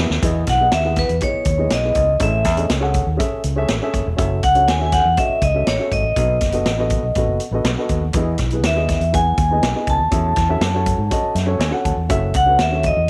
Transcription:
0.10 D#2, snare
0.22 E2 E3 B3 E4 G#4 D#5, kick, closed hi-hat
0.47 B1 F#5, kick, snare, closed hi-hat
0.60 B3 E4 G#4 D#5
0.72 D#2 E5, snare, closed hi-hat
0.84 B3 E4 G#4 F#5
0.96 B4, kick, snare, closed hi-hat
1.09 E2, closed hi-hat
1.21 B3 E4 G#4 C#5 D#5, kick, closed hi-hat
1.34 muted fingered electric bass stroke
1.45 D#2, kick, closed hi-hat
1.58 B3 E4 G#4 D#5
1.70 B1 D#5, snare, closed hi-hat
1.84 B3 E4 G#4 D#5
1.95 C#2, kick, closed hi-hat
2.19 A1 A2 C#4 G#4 A4 E5, kick, closed hi-hat
2.44 E2, kick, snare, closed hi-hat
2.57 C#4 G#4 A4 D#5, closed hi-hat
2.70 C#2, snare, closed hi-hat
2.80 C#4 G#4 A4 F#5
2.94 kick, closed hi-hat
3.06 D#2
3.17 C#4 G#4 A4 E5, kick, closed hi-hat
3.32 muted fingered electric bass stroke
3.44 C#2, closed hi-hat
3.56 C#4 G#4 A4 E5
3.68 A1, snare, closed hi-hat
3.82 C#4 G#4 A4 E5
3.94 F#1, kick, closed hi-hat
4.06 E1
4.16 F#1 C#4 F#4 A4 E5, kick, closed hi-hat
4.43 C#2 F#5, kick, closed hi-hat
4.55 C#4 F#4 A4 C#5, closed hi-hat
4.68 D#2 G#5, snare, closed hi-hat
4.79 C#4 F#4 A4 E5
4.86 G#5
4.92 F#5, kick, snare, closed hi-hat
5.05 E2
5.17 C#4 F#4 A4 D#5 E5, kick, closed hi-hat
5.29 muted fingered electric bass stroke
5.41 C#2 D#5, kick, closed hi-hat
5.54 C#4 F#4 A4 E5
5.67 A1 C#5, snare, closed hi-hat
5.78 C#4 F#4 A4 E5
5.91 G#1 D#5, kick, closed hi-hat
6.03 A1
6.16 B1 B2 B3 F#4 A4 D#5, kick, closed hi-hat
6.41 F#1, kick, snare, closed hi-hat
6.52 B3 F#4 A4 D#5, closed hi-hat
6.66 A1, snare, closed hi-hat
6.78 B3 F#4 A4 D#5
6.90 kick, closed hi-hat
7.03 B1
7.15 A1 B3 F#4 A4 D#5, kick, closed hi-hat
7.28 F#1
7.40 closed hi-hat
7.51 A1 B3 F#4 A4 D#5
7.64 B1, snare, closed hi-hat
7.78 B3 F#4 A4 D#5
7.89 D#2, kick, closed hi-hat
8.13 E2 E3 B3 E4 G#4 D#5, kick, closed hi-hat
8.38 B1, kick, snare, closed hi-hat
8.50 B3 E4 G#4 B4, closed hi-hat
8.63 D#2 E5, snare, closed hi-hat
8.75 B3 E4 G#4 D#5
8.89 kick, snare, closed hi-hat
9.00 E2, closed hi-hat
9.12 B3 E4 G#4 F#5 G#5, kick, closed hi-hat
9.37 D#2, kick, closed hi-hat
9.51 B3 E4 G#4 D#5
9.62 B1, snare, closed hi-hat
9.74 B3 E4 G#4 D#5
9.87 C#2 A5, kick, closed hi-hat
9.99 D#2
10.11 E2 E3 C#4 F#4 A4 E5, kick, closed hi-hat
10.36 E2, kick, snare, closed hi-hat
10.49 C#4 F#4 A4 E5
10.61 F#2, snare, closed hi-hat
10.74 C#4 F#4 A4 C#5
10.86 kick, closed hi-hat
10.98 G#2
11.10 C#4 F#4 A4 D#5, kick, closed hi-hat
11.22 muted fingered electric bass stroke
11.35 F#2 E5, snare, closed hi-hat
11.46 C#4 F#4 A4 C#5
11.58 D#2 G#5, snare, closed hi-hat
11.70 C#4 F#4 A4 F#5
11.84 D#2 A5, kick, closed hi-hat
11.97 E2
12.09 F#1 C#4 F#4 A4 E5, kick, closed hi-hat
12.34 C#2 F#5, kick, closed hi-hat
12.46 C#4 F#4 A4 B4
12.59 D#2 E5, snare, closed hi-hat
12.71 C#4 F#4 A4 E5
12.83 D#5, kick, closed hi-hat
12.97 E2

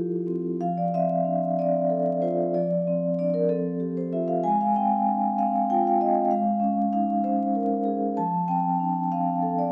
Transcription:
Already playing: F3 E4 F4 G4 A4
0.27 C4
0.61 F3 F5
0.77 D5
0.94 C4 E5
1.25 D4
1.59 C4 D5
1.90 A4
2.22 F4 C5
2.54 F3 D5
2.87 C4
3.19 D4 D5
3.34 A#4
3.49 C4 A4
3.80 G4
3.97 C5
4.13 F4 E5
4.28 F5
4.43 G#3 G#5
4.61 F5
4.76 C4 G5
5.07 D4
5.38 C4 F5
5.70 F4 G5
5.87 F5
6.01 C4 D#5
6.31 G#3 F5
6.60 C#4
6.93 D#4 F5
7.24 C#4 C5
7.55 A#4
7.85 G#4
8.17 F3 A5
8.48 C4 G5
8.80 D4
9.12 C4 F5
9.42 A4
9.58 D5

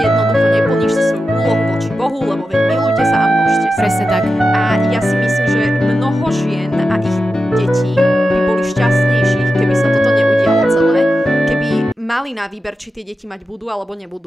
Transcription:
0.04 A2 E3 A3 C#4 E5
0.34 E3 A3 C#4 C#5
0.66 E3 A4
0.82 E3 A3 C#4
0.96 C#5
1.28 A2 E5
1.44 E3 A3 C#4
1.90 E3 A3 C#4
2.21 E3 A3 C#4
2.53 A2 E3 A3 C#4 C#5
2.70 E5
2.98 E3 A3 C#4 G5
3.15 E3
3.46 E3 A3 C#4
3.77 A2 F#3 A3 D4 F#5
4.08 E5
4.23 F#3 A3 D4
4.40 A2 F#5
4.70 F#3 A3 D4 E5
4.95 E5
5.02 B2 G3 B3 D4 D5
5.47 G3 B3 D4
5.64 B2
5.81 G3 B3 D4
6.26 D3 F#3 A3 E4
6.72 F#3 A3 E4
6.89 A2
7.05 F#3 A3 E4
7.34 F#3 D4 F#4
7.51 B2 A4
7.68 B4
7.97 F#3 D4 F#4 C#5
8.14 F#3
8.30 F#3 D4 F#4
8.76 B2 G3 D4 F#4 D5
9.21 G3 D4 F#4
9.39 B2
9.54 G3 D4 F#4
9.63 D5
9.69 C#5
9.84 A3 C#4 E4
10.01 A2
10.46 A3 C#4 E4 E5
10.63 E3 B4
10.80 A3 C#4 E4
10.94 C#5
11.25 D3 A3 C4 F#4 D5
11.71 A3 C4 F#4
11.88 A2

